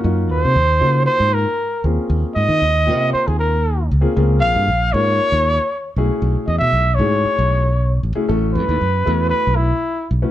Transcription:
0.04 0.30 F#2 medium
0.04 0.52 A#3 medium
0.04 0.53 C#4 medium
0.04 0.52 D#4 medium
0.04 0.52 F4 medium
0.04 0.52 F#4 medium
0.30 0.43 D#2 medium
0.30 1.04 C5 loud
0.45 0.55 C3 medium
0.56 0.80 D#2 medium
0.80 1.06 C#3 medium
0.80 1.46 A#3 medium
0.80 1.45 C#4 medium
0.80 1.46 D#4 medium
0.80 1.45 F4 medium
0.80 1.46 F#4 medium
1.06 1.36 C5 loud
1.20 1.45 G#2 medium
1.34 1.85 A#4 medium
1.84 1.97 D#2 medium
1.84 2.67 A#3 medium
1.84 2.67 C4 medium
1.84 2.67 C#4 medium
1.84 2.67 F4 medium
1.84 2.67 G#4 medium
2.10 2.22 D#2 medium
2.36 2.48 G#2 medium
2.36 3.09 D#5 loud
2.49 2.61 D#3 medium
2.62 2.90 D#2 medium
2.86 3.12 C3 medium
2.86 3.52 A#3 medium
2.86 3.52 C4 medium
2.86 3.52 C#4 medium
2.86 3.51 F4 medium
2.86 3.52 G4 medium
3.13 3.29 C5 medium
3.13 muted fingered electric bass stroke soft
3.28 3.88 D#2 medium
3.28 3.39 G#4 medium
3.39 3.87 A#4 medium
3.91 4.04 C#2 medium
4.01 4.10 A#3 medium
4.01 4.10 C4 medium
4.01 4.11 C#4 medium
4.01 4.11 F4 medium
4.01 4.11 G#4 loud
4.06 muted fingered electric bass stroke soft
4.16 4.42 C#2 loud
4.16 4.65 A#3 medium
4.16 4.65 C4 medium
4.16 4.65 C#4 medium
4.16 4.65 F4 medium
4.16 4.65 G#4 loud
4.40 4.55 A#1 medium
4.40 4.94 F5 loud
4.55 4.67 G2 medium
4.68 4.93 A#1 medium
4.93 5.18 G#2 medium
4.93 5.59 A#3 medium
4.93 5.59 C#4 medium
4.93 5.59 D#4 medium
4.93 5.59 F4 medium
4.93 5.59 A#4 medium
4.93 5.97 C#5 loud
5.32 5.57 D#2 medium
5.96 6.09 B1 medium
5.96 6.80 A3 medium
5.96 6.80 C#4 medium
5.96 6.80 E4 medium
5.96 6.80 F#4 medium
5.96 6.80 G#4 loud
6.22 6.35 B1 medium
6.47 6.60 E2 medium
6.47 6.58 D#5 medium
6.59 6.72 B2 medium
6.59 6.96 E5 loud
6.73 7.00 B1 medium
6.95 7.24 G#2 medium
6.95 8.01 C#5 loud
6.99 7.65 A3 medium
6.99 7.64 C#4 medium
6.99 7.65 E4 medium
6.99 7.65 F#4 medium
6.99 7.65 G#4 medium
7.25 muted fingered electric bass stroke soft
7.38 8.00 B1 medium
8.03 8.16 A1 medium
8.15 8.24 A3 medium
8.15 8.24 C#4 medium
8.15 8.24 E4 medium
8.15 8.24 F#4 medium
8.15 8.24 G#4 loud
8.15 muted fingered electric bass stroke soft
8.29 8.57 A1 medium
8.29 8.77 A3 medium
8.29 8.77 C#4 medium
8.29 8.77 E4 medium
8.29 8.77 F#4 medium
8.29 8.77 A4 loud
8.54 8.68 F#2 medium
8.54 9.28 B4 loud
8.69 8.81 D#2 medium
8.81 9.06 F#2 medium
9.06 9.31 E2 loud
9.06 9.71 A3 medium
9.06 9.71 C#4 medium
9.06 9.71 E4 medium
9.06 9.71 F#4 medium
9.06 9.71 A4 medium
9.30 9.57 B4 loud
9.47 9.71 B1 medium
9.56 10.09 E4 medium
10.11 10.23 B1 medium
10.22 10.30 A3 medium
10.22 10.30 C#4 medium
10.22 10.30 E4 medium
10.22 10.30 F#4 medium
10.22 10.30 B4 medium

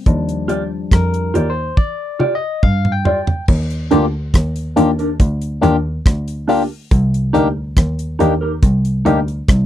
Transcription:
0.06 0.82 D#2 loud
0.06 1.31 F3 medium
0.06 1.31 G3 medium
0.06 1.31 D4 medium
0.06 kick loud
0.06 closed hi-hat medium
0.29 closed hi-hat medium
0.48 0.62 F4 medium
0.48 0.62 G4 medium
0.48 0.62 D5 loud
0.48 closed hi-hat medium
0.91 1.30 F2 loud
0.91 1.51 A#4 medium
0.91 kick loud
0.91 cross-stick loud
0.91 closed hi-hat medium
1.14 closed hi-hat medium
1.34 1.54 D#2 medium
1.34 1.47 F4 medium
1.34 1.48 G4 medium
1.34 1.48 D5 medium
1.34 closed hi-hat medium
1.50 1.76 C5 medium
1.77 2.36 D5 loud
1.77 kick loud
1.77 high tom medium
2.19 2.33 F4 medium
2.19 2.33 G4 loud
2.19 2.34 D5 loud
2.19 mid tom medium
2.35 2.64 D#5 medium
2.63 3.01 G2 medium
2.63 2.93 F5 loud
2.63 kick loud
2.63 mid tom medium
2.85 mid tom medium
2.92 3.45 G5 medium
3.05 3.19 F4 medium
3.05 3.19 G4 medium
3.05 3.19 D5 medium
3.05 floor tom medium
3.27 floor tom medium
3.48 3.86 D#2 loud
3.48 kick loud
3.48 crash loud
3.70 closed hi-hat soft
3.91 4.30 D2 loud
3.91 4.05 A#3 loud
3.91 4.04 D4 medium
3.91 4.05 F4 medium
3.91 4.05 G4 loud
3.91 4.05 G4 medium
3.91 4.05 A#4 medium
3.91 closed hi-hat medium
4.34 4.72 D#2 loud
4.34 kick loud
4.34 cross-stick loud
4.34 closed hi-hat medium
4.56 closed hi-hat medium
4.76 5.15 D#2 medium
4.76 4.90 A#3 medium
4.76 4.90 D4 medium
4.76 4.90 F4 medium
4.76 4.90 G4 loud
4.76 4.90 G4 medium
4.76 4.91 A#4 medium
4.76 closed hi-hat medium
4.99 5.09 D4 medium
4.99 5.09 G4 medium
4.99 5.09 A#4 medium
4.99 closed hi-hat soft
5.20 5.58 D2 loud
5.20 kick loud
5.20 closed hi-hat medium
5.41 closed hi-hat medium
5.61 5.82 D#2 loud
5.61 5.75 A#3 medium
5.61 5.76 D4 medium
5.61 5.76 D4 loud
5.61 5.76 F4 medium
5.61 5.76 G4 loud
5.61 5.76 G4 medium
5.61 5.76 A#4 loud
5.61 closed hi-hat medium
6.06 6.63 D2 medium
6.06 kick loud
6.06 cross-stick loud
6.06 closed hi-hat medium
6.28 closed hi-hat medium
6.48 6.62 A#3 medium
6.48 6.61 D4 medium
6.48 6.62 D4 medium
6.48 6.62 F4 medium
6.48 6.62 G4 medium
6.48 6.62 G4 loud
6.48 6.62 A#4 medium
6.48 open hi-hat medium
6.91 7.29 C2 loud
6.91 kick loud
6.91 closed hi-hat medium
7.14 closed hi-hat medium
7.33 7.72 D2 medium
7.33 7.47 A#3 loud
7.33 7.47 D4 medium
7.33 7.47 D#4 medium
7.33 7.47 G4 loud
7.33 7.47 A#4 loud
7.33 closed hi-hat medium
7.77 8.15 D#2 loud
7.77 kick loud
7.77 cross-stick loud
7.77 closed hi-hat loud
7.99 closed hi-hat medium
8.19 8.58 D#2 loud
8.19 8.33 A#3 medium
8.19 8.33 D4 medium
8.19 8.32 D#4 medium
8.19 8.33 D#4 medium
8.19 8.33 G4 medium
8.19 8.33 G4 loud
8.19 8.33 A#4 medium
8.19 closed hi-hat medium
8.41 8.52 D#4 medium
8.41 8.52 G4 medium
8.41 8.51 A#4 medium
8.63 9.01 C2 loud
8.63 kick loud
8.63 closed hi-hat medium
8.85 closed hi-hat medium
9.05 9.25 D2 loud
9.05 9.19 A#3 loud
9.05 9.19 D4 medium
9.05 9.18 D#4 medium
9.05 9.19 D#4 medium
9.05 9.19 G4 loud
9.05 9.19 A#4 loud
9.05 closed hi-hat medium
9.28 closed hi-hat soft
9.48 9.66 C2 loud
9.48 kick loud
9.48 cross-stick loud
9.48 closed hi-hat medium

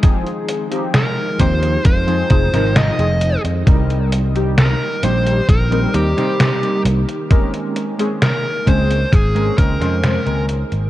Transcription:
0.00 10.89 D#3 medium
0.00 3.63 F3 medium
0.00 0.66 F3 medium
0.00 3.63 G#3 medium
0.00 0.66 C4 medium
0.00 7.26 D#4 loud
0.00 0.66 D#4 medium
0.00 0.66 G#4 loud
0.00 kick loud
0.00 closed hi-hat medium
0.27 closed hi-hat soft
0.49 closed hi-hat medium
0.71 0.94 F3 medium
0.71 0.94 C4 medium
0.71 0.94 D#4 medium
0.71 0.95 G4 medium
0.71 closed hi-hat medium
0.94 1.41 A#4 medium
0.94 snare loud
0.94 closed hi-hat medium
1.39 1.76 D#2 loud
1.39 1.76 F3 medium
1.39 1.77 C4 medium
1.39 1.77 D#4 medium
1.39 1.77 G4 medium
1.39 1.82 C5 medium
1.39 kick medium
1.39 closed hi-hat medium
1.63 closed hi-hat medium
1.85 2.21 F2 medium
1.85 2.76 C5 medium
1.85 kick loud
1.85 closed hi-hat medium
2.07 2.25 F3 medium
2.07 2.26 C4 medium
2.07 2.26 D#4 medium
2.07 2.26 G#4 loud
2.07 closed hi-hat soft
2.29 2.49 F1 medium
2.29 2.48 F3 medium
2.29 2.48 C4 medium
2.29 2.48 D#4 medium
2.29 2.48 G#4 loud
2.29 kick loud
2.29 closed hi-hat medium
2.53 2.90 G#1 medium
2.53 2.93 F3 loud
2.53 2.93 C4 medium
2.53 2.94 D#4 medium
2.53 2.94 A#4 loud
2.53 snare soft
2.53 closed hi-hat soft
2.76 3.41 D#5 loud
2.76 snare loud
2.76 closed hi-hat medium
2.98 3.35 F1 medium
2.98 3.36 F3 medium
2.98 3.36 C4 medium
2.98 3.36 D#4 medium
2.98 3.36 G#4 medium
2.98 closed hi-hat soft
3.21 closed hi-hat medium
3.44 3.62 F2 medium
3.44 closed hi-hat medium
3.66 4.73 C2 loud
3.66 4.29 G3 medium
3.66 7.27 G3 medium
3.66 10.89 A#3 medium
3.66 4.30 C4 medium
3.66 4.30 D#4 medium
3.66 4.30 A#4 loud
3.66 kick loud
3.66 closed hi-hat medium
3.90 closed hi-hat soft
4.12 closed hi-hat medium
4.35 4.58 G3 medium
4.35 4.58 C4 medium
4.35 4.58 D#4 medium
4.35 4.59 G4 loud
4.35 closed hi-hat medium
4.58 5.05 A#4 loud
4.58 snare loud
4.58 closed hi-hat medium
5.02 5.40 A#1 loud
5.02 5.40 G3 medium
5.02 5.40 C4 medium
5.02 5.41 D#4 medium
5.02 5.41 G4 loud
5.02 5.46 C5 loud
5.02 closed hi-hat medium
5.27 closed hi-hat medium
5.49 5.85 A#1 medium
5.49 5.95 A#4 medium
5.49 kick loud
5.49 closed hi-hat medium
5.71 5.89 G3 loud
5.71 5.90 C4 medium
5.71 5.90 D#4 medium
5.71 5.90 A#4 loud
5.71 closed hi-hat soft
5.94 6.13 D#2 medium
5.94 6.11 G3 medium
5.94 6.12 C4 medium
5.94 6.12 D#4 medium
5.94 6.82 G4 medium
5.94 6.12 A#4 medium
5.94 closed hi-hat medium
6.17 6.57 G3 medium
6.17 6.57 C4 medium
6.17 6.57 D#4 medium
6.17 6.58 C5 loud
6.17 snare soft
6.17 closed hi-hat soft
6.40 snare loud
6.40 closed hi-hat medium
6.62 6.99 G3 medium
6.62 7.00 C4 medium
6.62 7.00 D#4 medium
6.62 7.00 A#4 medium
6.62 closed hi-hat soft
6.85 7.04 C2 loud
6.85 closed hi-hat medium
7.09 closed hi-hat medium
7.30 7.93 G#3 medium
7.30 10.89 G#3 medium
7.30 7.94 C4 medium
7.30 7.94 C#4 medium
7.30 7.94 A#4 medium
7.30 kick loud
7.30 closed hi-hat medium
7.54 closed hi-hat soft
7.76 closed hi-hat medium
7.98 8.21 G#3 medium
7.98 8.22 C4 medium
7.98 8.22 C#4 medium
7.98 8.22 G#4 loud
7.98 closed hi-hat medium
8.22 8.69 A#4 loud
8.22 snare loud
8.22 closed hi-hat medium
8.66 9.03 C#2 loud
8.66 9.04 G#3 medium
8.66 9.04 C4 medium
8.66 9.04 C#4 medium
8.66 9.04 G#4 loud
8.66 9.14 C5 loud
8.66 kick medium
8.66 closed hi-hat medium
8.91 closed hi-hat medium
9.13 9.49 G#1 medium
9.13 9.58 G#4 loud
9.13 kick loud
9.13 closed hi-hat medium
9.35 9.53 G#3 loud
9.35 9.53 C4 medium
9.35 9.53 C#4 medium
9.35 9.54 A#4 loud
9.35 closed hi-hat soft
9.57 9.76 C#2 medium
9.57 9.75 G#3 medium
9.57 9.75 C4 medium
9.57 9.75 C#4 medium
9.57 10.45 A#4 loud
9.57 9.76 A#4 medium
9.57 kick loud
9.57 closed hi-hat medium
9.80 10.17 F2 medium
9.80 10.20 G#3 loud
9.80 10.20 C4 medium
9.80 10.21 C#4 medium
9.80 10.21 C5 loud
9.80 snare soft
9.80 closed hi-hat medium
10.04 snare loud
10.04 closed hi-hat medium
10.25 10.62 C#2 medium
10.25 10.63 G#3 medium
10.25 10.63 C4 medium
10.25 10.63 C#4 medium
10.25 10.63 A#4 medium
10.25 closed hi-hat soft
10.49 closed hi-hat medium
10.72 10.89 G#1 medium
10.72 closed hi-hat medium

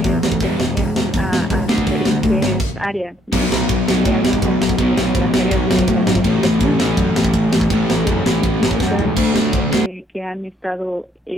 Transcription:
0.04 0.16 E2 medium
0.04 0.21 A2 medium
0.04 0.21 E3 medium
0.04 kick loud
0.04 open hi-hat medium
0.23 0.35 D2 medium
0.23 0.40 A2 medium
0.23 0.40 E3 medium
0.23 snare loud
0.32 kick medium
0.40 0.52 E1 medium
0.40 0.58 E2 medium
0.40 0.59 B2 medium
0.40 0.59 E3 medium
0.40 kick loud
0.40 open hi-hat medium
0.60 0.71 E1 medium
0.60 0.76 E2 medium
0.60 0.76 B2 medium
0.60 snare loud
0.77 0.89 E1 medium
0.77 0.94 E2 medium
0.77 0.94 B2 medium
0.77 kick loud
0.77 open hi-hat medium
0.95 1.07 E1 medium
0.95 1.13 E2 medium
0.95 1.13 B2 medium
0.95 snare loud
1.14 1.26 E1 medium
1.14 1.31 E2 medium
1.14 1.31 B2 medium
1.14 kick loud
1.14 open hi-hat medium
1.32 1.44 E1 medium
1.32 1.49 E2 medium
1.32 1.49 B2 medium
1.32 snare loud
1.50 1.62 C#2 medium
1.50 1.67 E2 medium
1.50 1.67 B2 medium
1.50 kick loud
1.50 open hi-hat medium
1.68 1.81 D2 medium
1.68 1.86 D3 loud
1.68 1.86 A3 medium
1.68 1.86 D4 loud
1.68 snare loud
1.78 kick medium
1.87 1.99 D2 medium
1.87 2.04 D3 medium
1.87 2.05 A3 medium
1.87 2.05 D4 loud
1.87 kick medium
1.87 open hi-hat medium
2.05 2.18 D2 medium
2.05 2.22 D3 medium
2.05 2.22 A3 medium
2.05 snare loud
2.23 2.35 D2 medium
2.23 2.40 D3 medium
2.23 2.40 A3 medium
2.23 kick loud
2.23 open hi-hat medium
2.41 2.53 G#1 medium
2.41 2.58 D3 medium
2.41 2.58 A3 medium
2.41 snare loud
2.60 kick loud
2.60 crash medium
3.32 3.45 B1 loud
3.32 3.90 B2 medium
3.32 3.88 F#3 loud
3.32 3.87 B3 loud
3.32 kick loud
3.32 crash loud
3.50 3.62 B1 medium
3.50 snare loud
3.69 3.81 B1 medium
3.69 kick loud
3.69 ride medium
3.87 3.99 B1 medium
3.87 4.77 B2 medium
3.87 4.78 F#3 medium
3.87 4.78 B3 loud
3.87 snare loud
4.05 4.17 A2 medium
4.05 kick loud
4.05 ride medium
4.24 4.36 B1 medium
4.24 snare loud
4.33 kick medium
4.42 4.54 B1 medium
4.42 kick loud
4.42 ride medium
4.61 4.73 B1 medium
4.61 snare loud
4.69 kick medium
4.78 4.90 B1 loud
4.78 5.32 B2 loud
4.78 5.33 F#3 loud
4.78 5.32 B3 loud
4.78 kick loud
4.78 ride medium
4.97 5.09 B1 loud
4.97 snare loud
5.15 5.27 A1 loud
5.15 kick loud
5.15 ride medium
5.33 5.45 B1 medium
5.33 6.24 B2 medium
5.33 6.24 F#3 medium
5.33 6.24 B3 medium
5.33 snare loud
5.51 5.63 B1 loud
5.51 kick loud
5.51 ride medium
5.70 5.82 B1 loud
5.70 snare loud
5.79 kick medium
5.87 6.00 A2 medium
5.87 kick loud
5.87 ride medium
6.07 6.18 G#1 medium
6.07 snare loud
6.15 kick medium
6.24 6.36 A1 loud
6.24 6.81 A2 medium
6.24 6.80 E3 medium
6.24 6.78 A3 loud
6.24 kick loud
6.24 ride medium
6.43 6.55 A1 loud
6.43 snare loud
6.60 6.73 A1 medium
6.60 kick loud
6.60 ride medium
6.79 6.91 A1 medium
6.79 7.69 A2 medium
6.79 7.70 E3 medium
6.79 7.72 A3 medium
6.79 snare loud
6.97 7.09 F#2 medium
6.97 kick loud
6.97 ride medium
7.16 7.28 A1 loud
7.16 snare loud
7.25 kick medium
7.33 7.46 A1 loud
7.33 kick loud
7.33 ride medium
7.53 7.65 A1 medium
7.53 snare loud
7.61 kick medium
7.70 7.82 A1 loud
7.70 8.24 A2 loud
7.70 8.25 E3 medium
7.70 8.25 A3 loud
7.70 kick loud
7.70 ride medium
7.90 8.01 A1 loud
7.90 snare loud
8.07 8.19 F#1 loud
8.07 kick loud
8.07 ride medium
8.25 8.37 A1 medium
8.25 9.15 A2 medium
8.25 9.16 E3 medium
8.25 9.17 A3 medium
8.25 snare loud
8.43 8.56 A1 medium
8.43 kick loud
8.43 ride medium
8.63 8.74 A1 loud
8.63 snare loud
8.71 kick medium
8.80 8.92 F#2 medium
8.80 kick loud
8.80 snare medium
8.99 9.11 C#2 medium
8.99 floor tom loud
9.16 9.29 D2 loud
9.16 9.74 D3 medium
9.16 9.73 A3 medium
9.16 9.71 D4 medium
9.16 kick loud
9.16 crash loud
9.36 9.47 D2 loud
9.36 snare loud
9.53 9.65 D2 medium
9.53 kick loud
9.53 ride medium
9.72 9.84 D2 medium
9.72 9.86 D3 medium
9.72 9.86 A3 medium
9.72 9.86 D4 medium
9.72 snare loud

